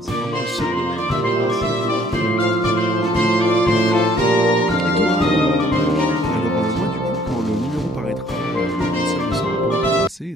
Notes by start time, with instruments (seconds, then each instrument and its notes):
0.07 tuba A#2, trombone section A#3 F4, trumpet section D5, glockenspiel D6, piccolo D6, concert bass drum, snare, crash
0.33 french horn section A#3 F4, trumpet section C5, glockenspiel C6, piccolo C6
0.46 snare
0.58 tuba F2, euphonium F4, trumpet section A#4, glockenspiel A#5, piccolo A#5, concert bass drum, snare
0.72 trumpet section C5, glockenspiel C6, piccolo C6
0.85 french horn section A#3 F4
0.96 trumpet section D5, glockenspiel D6, piccolo D6, snare
1.09 tuba A#2, trombone section G3 E4, euphonium G4, trumpet section E5, glockenspiel E6, piccolo E6, concert bass drum, snare
1.23 trumpet section C5, glockenspiel C6, piccolo C6
1.36 french horn section G3 C4 E4
1.48 trumpet section D5, glockenspiel D6, piccolo D6, snare
1.61 tuba A#2, trumpet section E5, piccolo E6, glockenspiel E6, concert bass drum, snare
1.87 french horn section G3 C4 E4, trumpet section D5, glockenspiel D6, piccolo D6
2.13 tuba A2, trombone section F3 F4, euphonium F4, trumpet section C5, glockenspiel C6, piccolo C6, concert bass drum, snare, crash
2.38 french horn section F3 C4 F4, trumpet section F5, piccolo F6, glockenspiel F6
2.51 snare
2.63 tuba A2, trumpet section D5, piccolo D6, glockenspiel D6, concert bass drum, snare
2.76 trumpet section C5, piccolo C6, glockenspiel C6
2.89 french horn section F3 C4 F4
3.02 trumpet section A4, piccolo A5, glockenspiel A5, snare
3.15 tuba A2, euphonium F4, trumpet section C5, piccolo C6, glockenspiel C6, concert bass drum, snare
3.40 french horn section F3 C4 F4, trumpet section D5, piccolo D6, glockenspiel D6
3.54 snare
3.66 tuba A2, trumpet section C5, piccolo C6, glockenspiel C6, concert bass drum, snare
3.91 french horn section F3 C4 F4, trumpet section A4, piccolo A5, glockenspiel A5
4.17 tuba A#2, trombone section F3 D4, euphonium G4, trumpet section A#4, piccolo A#5, glockenspiel A#5, concert bass drum, snare, crash
4.44 french horn section F3 D4 A#4
4.56 snare
4.68 tuba F2, euphonium F4, trumpet section F5, piccolo F6, glockenspiel F6, concert bass drum, snare
4.95 french horn section F3 D4 A#4, euphonium D4
5.08 snare
5.20 tuba D#2, trombone section G3 C4, trumpet section D#5, piccolo D#6, glockenspiel D#6, concert bass drum, snare
5.47 french horn section G3 C4 C5
5.59 trumpet section D5, piccolo D6, glockenspiel D6, snare
5.71 tuba D#2, trumpet section C5, piccolo C6, glockenspiel C6, concert bass drum, snare
5.97 french horn section G3 C4 C5, trumpet section A#4, glockenspiel A#5, piccolo A#5
6.23 tuba F2, trombone section F3 C4, euphonium C4, trumpet section A4, glockenspiel A5, piccolo A5, concert bass drum, snare, crash
6.49 french horn section F3 C4 C5
6.62 snare
6.75 tuba C2, concert bass drum, snare
7.01 french horn section F3 C4 C5
7.13 snare
7.26 tuba F2, concert bass drum, snare
7.52 french horn section F3 C4 C5
7.77 tuba C2, concert bass drum, snare
8.03 french horn section F3 C4 C5
8.28 tuba A#1, trombone section F3 A#3, euphonium D4, trumpet section D5, glockenspiel D6, piccolo D6, concert bass drum, snare, crash
8.54 french horn section F3 D4 A#4, trumpet section C5, glockenspiel C6, piccolo C6
8.68 snare
8.80 tuba F2, trumpet section A#4, piccolo A#5, glockenspiel A#5, concert bass drum, snare
8.93 trumpet section C5, glockenspiel C6, piccolo C6
9.06 french horn section F3 D4 A#4
9.19 trumpet section D5, glockenspiel D6, piccolo D6, snare
9.31 tuba A#1, trombone section E3 C4, euphonium G4, trumpet section E5, glockenspiel E6, piccolo E6, concert bass drum, snare
9.44 trumpet section C5, glockenspiel C6, piccolo C6
9.57 french horn section G3 E4 C5
9.70 trumpet section D5, glockenspiel D6, piccolo D6, snare
9.83 tuba A#1, trumpet section E5, glockenspiel E6, piccolo E6, concert bass drum, snare